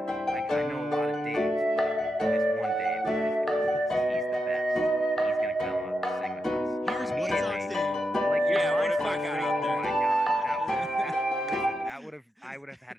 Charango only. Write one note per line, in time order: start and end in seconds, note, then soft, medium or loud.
0.08 0.27 E4 medium
0.08 0.27 C5 medium
0.08 0.29 E5 medium
0.08 0.26 G5 medium
0.27 0.48 E4 medium
0.27 0.49 C5 medium
0.27 0.49 G5 medium
0.49 0.90 A4 medium
0.49 0.90 D5 medium
0.49 0.91 F#5 medium
0.91 1.13 A4 medium
0.91 1.13 D5 medium
0.91 1.12 F#5 medium
1.14 1.33 D5 soft
1.14 1.33 F#5 soft
1.33 1.76 A4 medium
1.33 1.77 D5 medium
1.33 1.77 F#5 medium
1.77 1.99 A4 medium
1.77 1.99 D5 medium
1.77 1.97 F#5 medium
1.98 2.19 D5 soft
1.98 2.19 F#5 soft
2.20 2.62 A4 medium
2.20 2.62 D5 medium
2.20 2.62 F#5 medium
2.63 2.84 A4 soft
2.63 2.84 D5 medium
2.63 2.83 F#5 medium
2.85 3.04 D5 soft
2.85 3.05 F#5 medium
3.04 3.46 A4 soft
3.04 3.47 D5 medium
3.04 3.47 F#5 medium
3.47 3.68 A4 soft
3.47 3.69 D5 medium
3.47 3.67 F#5 medium
3.68 3.90 D5 soft
3.68 3.90 F#5 soft
3.90 4.31 B4 medium
3.90 4.32 D#5 medium
3.90 4.33 F#5 medium
4.32 4.54 B4 medium
4.32 4.54 D#5 medium
4.32 4.53 F#5 medium
4.54 4.75 D#5 soft
4.54 4.75 F#5 medium
4.76 5.18 B4 medium
4.76 5.18 D#5 medium
4.76 5.19 F#5 medium
5.19 5.39 B4 medium
5.19 5.40 D#5 medium
5.19 5.38 F#5 medium
5.39 5.59 D#5 soft
5.39 5.60 F#5 soft
5.59 6.02 B4 medium
5.59 6.02 D#5 medium
5.59 6.03 F#5 medium
6.03 6.24 B4 medium
6.03 6.23 D#5 medium
6.03 6.22 F#5 medium
6.23 6.44 D#5 soft
6.23 6.45 F#5 medium
6.44 6.86 B4 medium
6.44 6.87 D#5 medium
6.44 6.87 F#5 medium
6.87 7.08 B4 medium
6.87 7.09 D#5 medium
6.87 7.08 F#5 medium
7.10 7.31 D#5 medium
7.10 7.30 F#5 medium
7.31 7.73 G4 medium
7.31 7.73 B4 medium
7.31 7.73 D5 medium
7.31 7.72 G5 medium
7.31 7.73 B5 medium
7.73 7.94 B4 medium
7.73 7.94 D5 medium
7.73 7.94 G5 medium
7.73 7.93 B5 medium
7.94 8.14 B4 soft
7.94 8.14 D5 soft
7.94 8.14 B5 medium
8.15 8.56 B4 medium
8.15 8.56 D5 medium
8.15 8.55 G5 medium
8.15 8.57 B5 medium
8.56 8.78 B4 medium
8.56 8.77 D5 medium
8.56 8.77 G5 medium
8.56 8.76 B5 medium
8.78 8.99 B4 soft
8.78 8.99 D5 soft
8.78 8.99 B5 soft
9.00 9.42 G4 medium
9.00 9.40 B4 medium
9.00 9.41 D5 medium
9.00 9.39 G5 medium
9.00 9.41 B5 medium
9.41 9.62 B4 medium
9.41 9.61 D5 medium
9.41 9.62 G5 medium
9.41 9.61 B5 medium
9.62 9.83 B4 soft
9.62 9.84 D5 soft
9.62 9.83 B5 soft
9.83 10.25 B4 medium
9.83 10.25 D5 medium
9.83 10.24 G5 soft
9.83 10.25 B5 medium
10.25 10.47 B4 soft
10.25 10.47 D5 soft
10.25 10.47 G5 soft
10.25 10.46 B5 medium
10.47 10.69 B4 soft
10.47 10.69 D5 soft
10.47 10.68 B5 medium
10.68 11.11 E4 medium
10.68 11.10 G4 medium
10.68 11.11 C5 medium
10.68 11.11 E5 medium
10.68 11.11 G5 medium
11.12 11.32 E4 medium
11.12 11.31 C5 medium
11.12 11.32 E5 medium
11.12 11.30 G5 medium
11.31 11.52 E4 soft
11.31 11.53 C5 medium
11.31 11.53 G5 medium
11.53 11.90 E4 medium
11.53 11.90 C5 medium
11.53 11.90 E5 medium
11.53 11.90 G5 medium